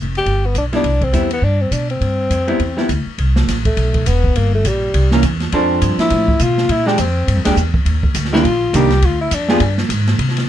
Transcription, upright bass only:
0.00 0.25 F1 medium
0.26 0.54 G1 medium
0.54 0.83 B1 medium
0.84 1.12 C2 medium
1.13 1.41 E2 medium
1.42 1.70 G2 medium
1.71 2.00 B2 medium
2.00 2.29 G2 medium
2.30 2.58 F2 medium
2.59 2.88 E2 medium
2.89 3.05 D2 medium
3.06 muted upright bass stroke soft
3.18 3.46 C2 medium
3.48 3.76 A1 medium
3.77 4.05 B1 medium
4.06 4.34 E1 medium
4.35 4.64 G1 medium
4.64 4.93 A#1 medium
4.94 5.22 C2 medium
5.23 5.51 E2 medium
5.52 5.81 F2 medium
5.81 5.97 G2 medium
5.97 muted upright bass stroke soft
6.11 6.39 A2 medium
6.40 6.68 B2 medium
6.69 6.97 A#2 medium
6.98 7.26 F2 medium
7.27 7.36 G2 medium
7.36 7.45 F2 medium
7.46 7.55 D2 medium
7.56 7.85 E2 medium
7.85 8.14 D#2 medium
8.15 8.43 D2 medium
8.44 8.72 A#1 medium
8.73 9.01 C2 medium
9.02 9.30 D2 medium
9.31 9.59 F2 medium
9.60 9.88 G2 medium
9.89 10.17 G#2 loud
10.19 10.47 C3 medium

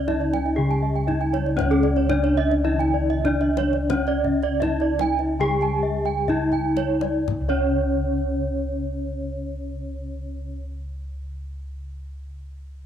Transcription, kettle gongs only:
0.00 0.57 C#2 loud
0.00 1.04 C#4 medium
0.09 0.17 D4 soft
0.58 2.05 C#3 medium
1.09 1.17 D4 medium
1.58 3.21 C#4 medium
1.63 5.38 C#2 loud
2.09 2.17 D4 soft
3.25 3.33 D4 soft
3.90 6.25 C#4 medium
4.62 4.70 D4 soft
5.40 8.31 C#3 medium
6.29 6.37 D4 medium
7.41 10.56 C#2 medium

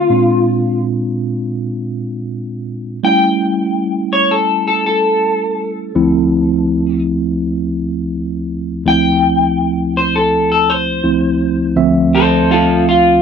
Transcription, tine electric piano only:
0.10 2.98 A#2 medium
0.10 2.98 G#3 medium
0.10 2.98 C4 medium
0.10 2.99 D4 medium
0.10 2.99 F4 medium
3.03 5.91 G3 medium
3.03 5.91 A3 soft
3.03 5.91 C#4 soft
3.03 5.91 E4 medium
5.95 8.82 D2 medium
5.95 8.82 F3 medium
5.95 8.82 A3 medium
5.95 8.83 C4 medium
5.95 8.83 E4 medium
8.85 11.00 D2 medium
8.85 11.00 F3 medium
8.85 11.00 A3 medium
8.85 11.00 C4 medium
8.85 11.01 E4 medium
11.04 11.75 D2 soft
11.04 11.75 F3 soft
11.04 11.75 A3 soft
11.04 11.75 C4 soft
11.04 11.77 E4 medium
11.76 13.21 D2 medium
11.76 13.21 F3 medium
11.76 13.21 A3 medium
11.76 13.21 C4 medium
11.76 13.21 E5 medium

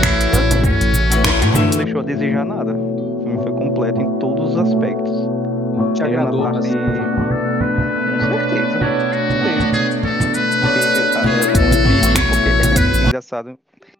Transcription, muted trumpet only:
0.04 0.64 E4 medium
0.65 1.51 C#4 medium
6.70 7.32 F#4 medium
7.31 7.62 A4 loud
7.61 8.84 B4 loud
8.82 9.14 E4 medium
9.13 9.73 F#4 medium
9.73 9.87 G#4 medium
10.04 10.36 A4 medium
10.34 11.25 B4 medium
11.26 11.51 G#4 medium
11.49 11.57 B4 medium
11.56 12.18 A4 medium
12.16 12.78 C#5 loud
12.77 13.11 B4 medium

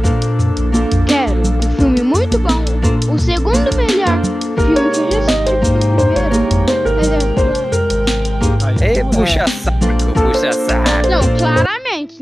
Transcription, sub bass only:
0.04 0.51 A#2 medium
0.57 0.85 A#1 medium
0.92 1.05 A#1 loud
1.27 1.73 A#1 loud
1.79 1.93 A#1 medium
2.31 2.85 A#1 medium
2.83 3.30 A#2 medium
3.36 3.64 A#1 medium
3.71 3.85 A#1 loud
4.58 4.72 G#1 loud
5.10 5.64 G#1 medium
5.62 6.09 G#2 medium
6.15 6.43 G#1 medium
6.50 6.64 G#1 loud
6.85 7.31 G#1 loud
7.37 7.51 G#1 loud
7.90 8.43 G#1 medium
8.41 8.88 G#2 medium
8.94 9.22 G#1 medium
9.29 9.43 G#1 loud
9.64 10.10 A#1 loud
10.16 10.30 A#1 loud
10.69 11.22 A#1 medium
11.21 11.66 A#2 medium

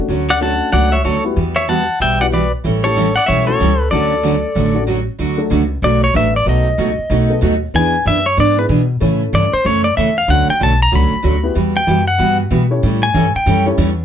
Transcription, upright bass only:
0.08 0.60 D2 medium
0.72 1.00 C#2 medium
1.05 1.32 D2 medium
1.36 1.88 E2 medium
2.00 2.51 B1 medium
2.65 3.15 A1 medium
3.28 3.55 B1 medium
3.60 3.87 C#2 medium
3.92 4.43 D2 medium
4.56 5.06 A1 medium
5.19 5.50 D2 medium
5.51 5.82 C#2 medium
5.82 6.13 B1 medium
6.14 6.45 A1 medium
6.46 6.77 B1 medium
6.78 6.97 C#2 medium
6.98 muted upright bass stroke soft
7.10 7.41 B1 medium
7.42 7.73 D#2 medium
7.74 8.05 E2 medium
8.06 8.36 F#2 medium
8.37 8.68 G#2 medium
8.69 9.00 B2 loud
9.01 9.32 A2 medium
9.33 9.51 G2 medium
9.53 muted upright bass stroke soft
9.65 9.96 F#2 loud
9.97 10.28 E2 medium
10.28 10.47 D2 medium
10.49 muted upright bass stroke soft
10.61 10.91 B1 medium
10.92 11.10 C#2 loud
11.12 muted upright bass stroke soft
11.24 11.55 D2 loud
11.56 11.86 E2 medium
11.87 12.18 F#2 medium
12.19 12.50 G2 medium
12.51 12.82 B2 loud
12.83 13.14 A2 medium
13.15 13.33 G2 loud
13.35 muted upright bass stroke soft
13.46 13.77 F#2 loud
13.78 14.04 E2 loud

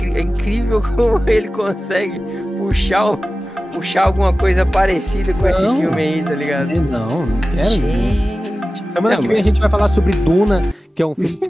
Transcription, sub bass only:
0.00 1.36 G1 medium
2.71 2.87 F1 loud
4.05 4.36 C2 loud
4.40 4.70 C2 medium
4.73 4.90 F1 loud
5.07 5.37 F1 loud
5.40 5.57 F1 loud
7.28 8.07 F1 loud
8.10 8.27 G1 loud
9.45 9.75 C#2 loud
9.79 10.09 C#2 medium
10.13 10.29 G1 loud
10.46 10.71 G1 loud

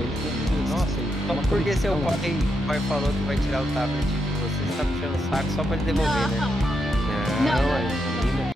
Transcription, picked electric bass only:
0.00 0.43 D1 medium
0.47 0.77 C2 loud
0.79 1.40 G1 medium
1.44 1.74 A#1 medium
1.76 2.06 F1 loud
2.09 2.39 G1 loud
2.41 3.02 C2 loud
3.05 3.35 G1 loud
3.37 3.98 D2 loud
4.02 4.63 G1 loud
4.67 5.28 F2 loud
5.32 5.93 G1 medium
5.96 6.57 C2 loud
6.61 6.91 D2 medium
6.93 7.23 A#1 loud
7.25 7.56 C2 loud
7.57 8.18 F2 loud
8.22 8.52 C2 medium

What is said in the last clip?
Ele tem, ele, nossa, ele tem Só uma porque seu pai, o pai falou que vai tirar o tablet de você, você tá puxando o saco só pra ele devolver, né? Não. Não, não, não, não, não. imagina.